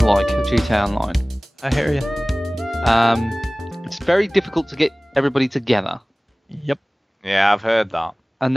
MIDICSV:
0, 0, Header, 1, 5, 480
1, 0, Start_track
1, 0, Tempo, 571429
1, 4, Time_signature, 4, 2, 24, 8
1, 6950, End_track
2, 0, Start_track
2, 0, Title_t, "Analog synth lead"
2, 0, Program_c, 0, 81
2, 5, Note_on_c, 0, 74, 100
2, 691, Note_off_c, 0, 74, 0
2, 1690, Note_on_c, 0, 75, 93
2, 2134, Note_off_c, 0, 75, 0
2, 2170, Note_on_c, 0, 77, 97
2, 2409, Note_on_c, 0, 79, 108
2, 2422, Note_off_c, 0, 77, 0
2, 2655, Note_on_c, 0, 81, 119
2, 2667, Note_off_c, 0, 79, 0
2, 3369, Note_off_c, 0, 81, 0
2, 3613, Note_on_c, 0, 79, 102
2, 3832, Note_off_c, 0, 79, 0
2, 3860, Note_on_c, 0, 77, 127
2, 5258, Note_off_c, 0, 77, 0
2, 6950, End_track
3, 0, Start_track
3, 0, Title_t, "Tine electric piano"
3, 0, Program_c, 1, 4
3, 0, Note_on_c, 1, 62, 88
3, 0, Note_on_c, 1, 63, 70
3, 0, Note_on_c, 1, 65, 75
3, 0, Note_on_c, 1, 70, 93
3, 536, Note_off_c, 1, 62, 0
3, 537, Note_off_c, 1, 63, 0
3, 538, Note_off_c, 1, 65, 0
3, 539, Note_off_c, 1, 70, 0
3, 1443, Note_on_c, 1, 62, 87
3, 1446, Note_on_c, 1, 63, 86
3, 1450, Note_on_c, 1, 65, 80
3, 1450, Note_on_c, 1, 70, 96
3, 1615, Note_off_c, 1, 62, 0
3, 1616, Note_off_c, 1, 63, 0
3, 1618, Note_off_c, 1, 65, 0
3, 1618, Note_off_c, 1, 70, 0
3, 1685, Note_on_c, 1, 62, 83
3, 1687, Note_on_c, 1, 63, 74
3, 1689, Note_on_c, 1, 65, 73
3, 1691, Note_on_c, 1, 70, 91
3, 1856, Note_off_c, 1, 62, 0
3, 1857, Note_off_c, 1, 63, 0
3, 1858, Note_off_c, 1, 65, 0
3, 1859, Note_off_c, 1, 70, 0
3, 1926, Note_on_c, 1, 60, 74
3, 1928, Note_on_c, 1, 63, 66
3, 1930, Note_on_c, 1, 67, 67
3, 1930, Note_on_c, 1, 69, 83
3, 2096, Note_off_c, 1, 60, 0
3, 2097, Note_off_c, 1, 63, 0
3, 2098, Note_off_c, 1, 67, 0
3, 2098, Note_off_c, 1, 69, 0
3, 2161, Note_on_c, 1, 60, 71
3, 2164, Note_on_c, 1, 63, 74
3, 2166, Note_on_c, 1, 67, 73
3, 2168, Note_on_c, 1, 69, 81
3, 2405, Note_off_c, 1, 60, 0
3, 2407, Note_off_c, 1, 63, 0
3, 2408, Note_off_c, 1, 67, 0
3, 2409, Note_off_c, 1, 69, 0
3, 2539, Note_on_c, 1, 60, 85
3, 2540, Note_on_c, 1, 63, 80
3, 2542, Note_on_c, 1, 67, 74
3, 2545, Note_on_c, 1, 69, 88
3, 2691, Note_off_c, 1, 60, 0
3, 2692, Note_off_c, 1, 63, 0
3, 2692, Note_off_c, 1, 67, 0
3, 2694, Note_off_c, 1, 69, 0
3, 2778, Note_on_c, 1, 60, 89
3, 2781, Note_on_c, 1, 63, 70
3, 2784, Note_on_c, 1, 67, 75
3, 2785, Note_on_c, 1, 69, 94
3, 2930, Note_off_c, 1, 60, 0
3, 2932, Note_off_c, 1, 63, 0
3, 2934, Note_off_c, 1, 67, 0
3, 2934, Note_off_c, 1, 69, 0
3, 3017, Note_on_c, 1, 60, 78
3, 3020, Note_on_c, 1, 63, 74
3, 3022, Note_on_c, 1, 67, 73
3, 3023, Note_on_c, 1, 69, 91
3, 3260, Note_off_c, 1, 60, 0
3, 3261, Note_off_c, 1, 63, 0
3, 3262, Note_off_c, 1, 67, 0
3, 3263, Note_off_c, 1, 69, 0
3, 3364, Note_on_c, 1, 60, 101
3, 3366, Note_on_c, 1, 63, 93
3, 3369, Note_on_c, 1, 67, 88
3, 3371, Note_on_c, 1, 72, 97
3, 3697, Note_off_c, 1, 60, 0
3, 3698, Note_off_c, 1, 63, 0
3, 3700, Note_off_c, 1, 67, 0
3, 3701, Note_off_c, 1, 72, 0
3, 3841, Note_on_c, 1, 60, 84
3, 3844, Note_on_c, 1, 62, 71
3, 3847, Note_on_c, 1, 65, 76
3, 3849, Note_on_c, 1, 69, 82
3, 4497, Note_off_c, 1, 60, 0
3, 4499, Note_off_c, 1, 62, 0
3, 4500, Note_off_c, 1, 65, 0
3, 4501, Note_off_c, 1, 69, 0
3, 5285, Note_on_c, 1, 60, 88
3, 5289, Note_on_c, 1, 62, 74
3, 5290, Note_on_c, 1, 65, 78
3, 5292, Note_on_c, 1, 69, 90
3, 5456, Note_off_c, 1, 60, 0
3, 5457, Note_off_c, 1, 62, 0
3, 5458, Note_off_c, 1, 65, 0
3, 5459, Note_off_c, 1, 69, 0
3, 5520, Note_on_c, 1, 60, 84
3, 5522, Note_on_c, 1, 62, 84
3, 5525, Note_on_c, 1, 65, 73
3, 5527, Note_on_c, 1, 69, 104
3, 5693, Note_off_c, 1, 60, 0
3, 5694, Note_off_c, 1, 62, 0
3, 5696, Note_off_c, 1, 65, 0
3, 5696, Note_off_c, 1, 69, 0
3, 6950, End_track
4, 0, Start_track
4, 0, Title_t, "Analog synth bass"
4, 0, Program_c, 2, 38
4, 1, Note_on_c, 2, 36, 101
4, 197, Note_off_c, 2, 36, 0
4, 241, Note_on_c, 2, 36, 101
4, 437, Note_off_c, 2, 36, 0
4, 482, Note_on_c, 2, 39, 94
4, 678, Note_off_c, 2, 39, 0
4, 720, Note_on_c, 2, 34, 95
4, 916, Note_off_c, 2, 34, 0
4, 963, Note_on_c, 2, 36, 96
4, 1158, Note_off_c, 2, 36, 0
4, 1573, Note_on_c, 2, 39, 95
4, 1661, Note_off_c, 2, 39, 0
4, 1680, Note_on_c, 2, 27, 93
4, 1791, Note_off_c, 2, 27, 0
4, 1817, Note_on_c, 2, 28, 97
4, 1904, Note_off_c, 2, 28, 0
4, 1926, Note_on_c, 2, 41, 95
4, 2229, Note_off_c, 2, 41, 0
4, 2299, Note_on_c, 2, 39, 87
4, 2494, Note_off_c, 2, 39, 0
4, 2643, Note_on_c, 2, 41, 82
4, 2839, Note_off_c, 2, 41, 0
4, 3014, Note_on_c, 2, 41, 117
4, 3102, Note_off_c, 2, 41, 0
4, 3119, Note_on_c, 2, 53, 109
4, 3316, Note_off_c, 2, 53, 0
4, 3365, Note_on_c, 2, 41, 96
4, 3559, Note_off_c, 2, 41, 0
4, 3602, Note_on_c, 2, 37, 88
4, 3798, Note_off_c, 2, 37, 0
4, 3843, Note_on_c, 2, 38, 110
4, 4038, Note_off_c, 2, 38, 0
4, 4081, Note_on_c, 2, 38, 102
4, 4278, Note_off_c, 2, 38, 0
4, 4326, Note_on_c, 2, 38, 90
4, 4520, Note_off_c, 2, 38, 0
4, 4561, Note_on_c, 2, 41, 88
4, 4757, Note_off_c, 2, 41, 0
4, 4804, Note_on_c, 2, 33, 102
4, 4999, Note_off_c, 2, 33, 0
4, 5419, Note_on_c, 2, 36, 85
4, 5505, Note_off_c, 2, 36, 0
4, 5523, Note_on_c, 2, 36, 90
4, 5633, Note_off_c, 2, 36, 0
4, 5661, Note_on_c, 2, 37, 100
4, 5746, Note_off_c, 2, 37, 0
4, 6950, End_track
5, 0, Start_track
5, 0, Title_t, "Drums"
5, 0, Note_on_c, 9, 42, 87
5, 2, Note_on_c, 9, 36, 107
5, 83, Note_off_c, 9, 42, 0
5, 86, Note_off_c, 9, 36, 0
5, 131, Note_on_c, 9, 42, 58
5, 215, Note_off_c, 9, 42, 0
5, 239, Note_on_c, 9, 42, 73
5, 323, Note_off_c, 9, 42, 0
5, 372, Note_on_c, 9, 42, 57
5, 456, Note_off_c, 9, 42, 0
5, 483, Note_on_c, 9, 36, 125
5, 487, Note_on_c, 9, 38, 127
5, 491, Note_on_c, 9, 39, 114
5, 567, Note_off_c, 9, 36, 0
5, 571, Note_off_c, 9, 38, 0
5, 575, Note_off_c, 9, 39, 0
5, 616, Note_on_c, 9, 42, 51
5, 700, Note_off_c, 9, 42, 0
5, 723, Note_on_c, 9, 42, 82
5, 807, Note_off_c, 9, 42, 0
5, 858, Note_on_c, 9, 42, 55
5, 942, Note_off_c, 9, 42, 0
5, 961, Note_on_c, 9, 42, 92
5, 963, Note_on_c, 9, 36, 104
5, 1045, Note_off_c, 9, 42, 0
5, 1047, Note_off_c, 9, 36, 0
5, 1093, Note_on_c, 9, 42, 60
5, 1177, Note_off_c, 9, 42, 0
5, 1198, Note_on_c, 9, 42, 67
5, 1282, Note_off_c, 9, 42, 0
5, 1331, Note_on_c, 9, 42, 59
5, 1415, Note_off_c, 9, 42, 0
5, 1442, Note_on_c, 9, 36, 107
5, 1447, Note_on_c, 9, 38, 109
5, 1451, Note_on_c, 9, 39, 91
5, 1526, Note_off_c, 9, 36, 0
5, 1531, Note_off_c, 9, 38, 0
5, 1535, Note_off_c, 9, 39, 0
5, 1573, Note_on_c, 9, 42, 63
5, 1657, Note_off_c, 9, 42, 0
5, 1686, Note_on_c, 9, 42, 86
5, 1770, Note_off_c, 9, 42, 0
5, 1817, Note_on_c, 9, 42, 51
5, 1901, Note_off_c, 9, 42, 0
5, 1923, Note_on_c, 9, 42, 81
5, 1925, Note_on_c, 9, 36, 120
5, 2007, Note_off_c, 9, 42, 0
5, 2009, Note_off_c, 9, 36, 0
5, 2057, Note_on_c, 9, 42, 54
5, 2141, Note_off_c, 9, 42, 0
5, 2163, Note_on_c, 9, 42, 78
5, 2247, Note_off_c, 9, 42, 0
5, 2297, Note_on_c, 9, 42, 51
5, 2381, Note_off_c, 9, 42, 0
5, 2406, Note_on_c, 9, 36, 127
5, 2412, Note_on_c, 9, 38, 127
5, 2417, Note_on_c, 9, 39, 99
5, 2490, Note_off_c, 9, 36, 0
5, 2496, Note_off_c, 9, 38, 0
5, 2501, Note_off_c, 9, 39, 0
5, 2539, Note_on_c, 9, 42, 52
5, 2623, Note_off_c, 9, 42, 0
5, 2649, Note_on_c, 9, 42, 91
5, 2733, Note_off_c, 9, 42, 0
5, 2785, Note_on_c, 9, 42, 51
5, 2869, Note_off_c, 9, 42, 0
5, 2887, Note_on_c, 9, 36, 113
5, 2890, Note_on_c, 9, 42, 85
5, 2971, Note_off_c, 9, 36, 0
5, 2974, Note_off_c, 9, 42, 0
5, 3023, Note_on_c, 9, 42, 56
5, 3107, Note_off_c, 9, 42, 0
5, 3128, Note_on_c, 9, 42, 62
5, 3212, Note_off_c, 9, 42, 0
5, 3259, Note_on_c, 9, 42, 51
5, 3343, Note_off_c, 9, 42, 0
5, 3366, Note_on_c, 9, 36, 86
5, 3375, Note_on_c, 9, 38, 107
5, 3379, Note_on_c, 9, 39, 101
5, 3450, Note_off_c, 9, 36, 0
5, 3459, Note_off_c, 9, 38, 0
5, 3463, Note_off_c, 9, 39, 0
5, 3498, Note_on_c, 9, 42, 56
5, 3582, Note_off_c, 9, 42, 0
5, 3607, Note_on_c, 9, 42, 88
5, 3691, Note_off_c, 9, 42, 0
5, 3736, Note_on_c, 9, 42, 49
5, 3820, Note_off_c, 9, 42, 0
5, 3842, Note_on_c, 9, 42, 79
5, 3845, Note_on_c, 9, 36, 103
5, 3926, Note_off_c, 9, 42, 0
5, 3929, Note_off_c, 9, 36, 0
5, 3978, Note_on_c, 9, 42, 53
5, 4062, Note_off_c, 9, 42, 0
5, 4085, Note_on_c, 9, 42, 69
5, 4169, Note_off_c, 9, 42, 0
5, 4218, Note_on_c, 9, 42, 54
5, 4302, Note_off_c, 9, 42, 0
5, 4325, Note_on_c, 9, 36, 119
5, 4331, Note_on_c, 9, 38, 117
5, 4335, Note_on_c, 9, 39, 104
5, 4409, Note_off_c, 9, 36, 0
5, 4415, Note_off_c, 9, 38, 0
5, 4419, Note_off_c, 9, 39, 0
5, 4460, Note_on_c, 9, 42, 50
5, 4544, Note_off_c, 9, 42, 0
5, 4568, Note_on_c, 9, 42, 92
5, 4652, Note_off_c, 9, 42, 0
5, 4701, Note_on_c, 9, 42, 53
5, 4785, Note_off_c, 9, 42, 0
5, 4805, Note_on_c, 9, 36, 101
5, 4807, Note_on_c, 9, 42, 88
5, 4889, Note_off_c, 9, 36, 0
5, 4891, Note_off_c, 9, 42, 0
5, 4939, Note_on_c, 9, 42, 54
5, 5023, Note_off_c, 9, 42, 0
5, 5042, Note_on_c, 9, 42, 65
5, 5126, Note_off_c, 9, 42, 0
5, 5174, Note_on_c, 9, 42, 58
5, 5258, Note_off_c, 9, 42, 0
5, 5281, Note_on_c, 9, 36, 93
5, 5285, Note_on_c, 9, 39, 62
5, 5365, Note_off_c, 9, 36, 0
5, 5369, Note_off_c, 9, 39, 0
5, 5528, Note_on_c, 9, 39, 95
5, 5612, Note_off_c, 9, 39, 0
5, 5661, Note_on_c, 9, 39, 83
5, 5745, Note_off_c, 9, 39, 0
5, 6950, End_track
0, 0, End_of_file